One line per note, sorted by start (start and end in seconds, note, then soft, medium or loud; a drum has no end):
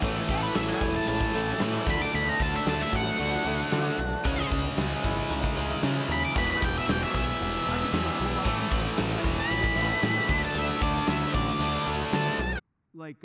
0.01 0.19 A1 loud
0.01 1.33 A2 medium
0.01 1.35 A2 medium
0.01 1.34 E3 medium
0.01 1.32 A3 loud
0.01 kick loud
0.01 closed hi-hat medium
0.28 0.45 A1 medium
0.28 0.42 A4 medium
0.28 kick medium
0.28 closed hi-hat medium
0.43 0.56 B4 medium
0.55 0.72 A1 medium
0.55 1.33 A3 medium
0.55 0.68 E5 medium
0.55 snare loud
0.55 closed hi-hat loud
0.68 0.94 G#5 medium
0.80 0.98 E1 medium
0.80 1.60 E4 medium
0.80 kick medium
0.80 closed hi-hat medium
0.96 1.07 A5 medium
1.07 1.24 A1 medium
1.07 1.87 C#4 medium
1.07 1.60 A5 medium
1.07 closed hi-hat loud
1.21 kick medium
1.33 1.51 A1 medium
1.33 1.59 A2 medium
1.33 1.60 E3 medium
1.33 1.59 A3 medium
1.33 1.88 A3 medium
1.33 closed hi-hat medium
1.60 1.86 A2 medium
1.60 1.77 A2 medium
1.60 1.86 E3 medium
1.60 1.86 A3 medium
1.60 1.88 E4 medium
1.60 snare loud
1.60 closed hi-hat loud
1.86 2.03 D2 medium
1.86 3.18 D3 medium
1.86 2.12 D3 medium
1.86 3.18 A3 medium
1.86 3.19 D4 medium
1.86 kick loud
1.86 closed hi-hat medium
1.90 2.02 B5 loud
2.02 2.15 D6 medium
2.13 2.30 D2 loud
2.13 3.46 D3 medium
2.13 2.29 B5 medium
2.13 closed hi-hat medium
2.29 2.41 A#5 medium
2.39 2.56 D2 medium
2.39 2.54 A5 medium
2.39 kick medium
2.39 closed hi-hat medium
2.56 2.68 E5 medium
2.66 2.83 D2 medium
2.66 3.46 A3 medium
2.66 2.81 A5 medium
2.66 snare loud
2.66 closed hi-hat medium
2.82 2.95 E5 medium
2.93 3.09 A1 medium
2.93 3.72 F#4 medium
2.93 4.49 F#5 medium
2.93 kick medium
2.93 closed hi-hat medium
3.19 3.36 D2 medium
3.19 3.44 D3 medium
3.19 3.45 A3 medium
3.19 3.99 D4 medium
3.19 3.44 D4 medium
3.19 closed hi-hat medium
3.45 3.62 D2 medium
3.45 3.98 D3 medium
3.45 3.98 A3 medium
3.45 4.26 A3 medium
3.45 3.97 D4 medium
3.45 closed hi-hat medium
3.72 3.89 D3 medium
3.72 4.26 F#4 medium
3.72 snare loud
3.72 closed hi-hat loud
3.98 4.14 B1 medium
3.98 4.26 D4 medium
3.98 closed hi-hat medium
4.24 4.41 C#2 loud
4.24 5.55 C#3 medium
4.24 5.57 C#3 medium
4.24 5.55 G#3 medium
4.24 5.55 C#4 loud
4.24 kick loud
4.24 closed hi-hat medium
4.51 4.67 C#2 medium
4.51 kick medium
4.51 closed hi-hat medium
4.77 4.93 C#2 medium
4.77 5.56 G#3 medium
4.77 snare loud
4.77 closed hi-hat medium
5.04 5.20 G#1 medium
5.04 5.82 E4 medium
5.04 kick medium
5.04 closed hi-hat medium
5.30 5.46 C#2 medium
5.30 6.08 D#4 medium
5.30 closed hi-hat loud
5.44 kick medium
5.56 5.73 C#2 medium
5.56 5.82 C#3 medium
5.56 6.36 G#3 medium
5.56 5.82 G#3 medium
5.56 5.81 C#4 medium
5.56 closed hi-hat medium
5.82 6.34 C#3 medium
5.82 6.00 C#3 medium
5.82 6.35 G#3 medium
5.82 6.35 C#4 medium
5.82 6.36 E4 medium
5.82 snare loud
5.82 closed hi-hat loud
6.09 6.25 D#2 medium
6.09 6.36 D#4 medium
6.09 6.24 B5 loud
6.09 closed hi-hat medium
6.25 6.37 D6 medium
6.35 6.52 E1 medium
6.35 7.65 E2 medium
6.35 7.66 B2 loud
6.35 7.64 E3 medium
6.35 6.50 B5 medium
6.35 kick loud
6.35 closed hi-hat medium
6.50 6.63 B5 medium
6.50 snare soft
6.62 6.78 E1 medium
6.62 6.76 G5 medium
6.62 kick medium
6.62 closed hi-hat medium
6.78 6.89 E5 medium
6.88 7.04 E1 medium
6.88 7.03 G5 medium
6.88 snare loud
6.88 closed hi-hat medium
7.03 7.15 E5 medium
7.14 7.31 B1 medium
7.14 8.69 E5 loud
7.14 kick medium
7.14 closed hi-hat medium
7.41 7.57 E1 medium
7.41 closed hi-hat medium
7.65 7.83 E1 medium
7.65 7.91 E2 medium
7.65 7.92 B2 medium
7.65 7.91 E3 medium
7.65 closed hi-hat medium
7.92 8.44 E2 medium
7.92 8.09 E2 medium
7.92 8.44 B2 medium
7.92 8.44 E3 medium
7.92 snare loud
7.92 closed hi-hat medium
8.19 8.35 B1 medium
8.19 closed hi-hat medium
8.44 8.62 A1 loud
8.44 9.75 A2 medium
8.44 9.75 E3 loud
8.44 9.75 A3 loud
8.44 kick loud
8.44 closed hi-hat medium
8.71 8.87 A1 medium
8.71 kick medium
8.71 closed hi-hat medium
8.97 9.15 A1 medium
8.97 snare loud
8.97 closed hi-hat loud
9.24 9.41 E1 medium
9.24 kick medium
9.24 closed hi-hat medium
9.40 10.41 B5 loud
9.50 9.67 A1 medium
9.50 closed hi-hat loud
9.64 kick medium
9.76 9.92 A1 medium
9.76 10.01 A2 medium
9.76 10.02 E3 medium
9.76 10.02 A3 medium
9.76 closed hi-hat medium
10.02 10.27 A2 medium
10.02 10.19 A2 medium
10.02 10.28 E3 medium
10.02 10.29 A3 medium
10.02 snare loud
10.02 closed hi-hat loud
10.29 10.45 D2 medium
10.29 11.59 D3 medium
10.29 11.59 A3 medium
10.29 11.60 D4 medium
10.29 kick loud
10.29 closed hi-hat medium
10.45 10.57 A5 medium
10.55 10.71 D2 loud
10.55 10.82 E5 medium
10.55 closed hi-hat medium
10.69 snare soft
10.81 10.97 D2 medium
10.81 11.08 D5 loud
10.81 kick medium
10.81 closed hi-hat medium
11.07 11.24 D2 medium
11.07 11.34 E5 loud
11.07 snare loud
11.07 closed hi-hat loud
11.34 11.50 A1 medium
11.34 11.85 D5 loud
11.34 kick medium
11.34 closed hi-hat medium
11.59 11.76 D2 medium
11.59 11.85 D3 medium
11.59 11.86 A3 medium
11.59 11.85 D4 medium
11.59 closed hi-hat medium
11.86 12.03 D2 medium
11.86 12.38 D3 medium
11.86 12.38 A3 medium
11.86 12.37 D4 medium
11.86 closed hi-hat medium
12.13 12.29 D3 medium
12.13 12.60 A5 loud
12.13 snare loud
12.13 closed hi-hat loud
12.38 12.54 B1 medium
12.38 closed hi-hat medium